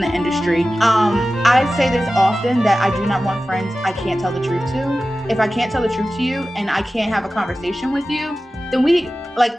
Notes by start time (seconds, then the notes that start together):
Already playing: D2 A5
0.04 E4
0.16 F2 D4 A5
0.41 F4
0.64 A2 E4
0.88 F4
1.11 A#2 A#4 A#5
1.36 C5
1.59 F2 D5 A#5
1.72 F5
1.95 G5
2.08 A2 F5 C6
2.32 E5
2.55 A#2 D5 A#5
2.91 C5
3.03 C3 A#4 A#5
3.27 D5
3.51 A2 A#4 C6
3.75 D5
3.99 C3 F4 A5
4.23 G4
4.48 A4 A5
4.60 A#4
4.86 C5
4.98 C3 A4 A#5
5.24 G4
5.50 F2 A4 A5
6.03 C6
6.30 D6
6.56 C6
6.81 A5
7.06 F2 C4 A4 F5
7.31 G5
7.55 F3 D4 F4 A5
7.67 A#5
7.93 C6
8.05 E2 C4 G4 A#5
8.28 A5
8.53 F2 C4 G5
8.91 F5
9.02 D2 D4 G4 E5
9.26 G5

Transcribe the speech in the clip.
the industry. Um i say this often that i do not want friends i can't tell the truth to. If i can't tell the truth to you and i can't have a conversation with you then we like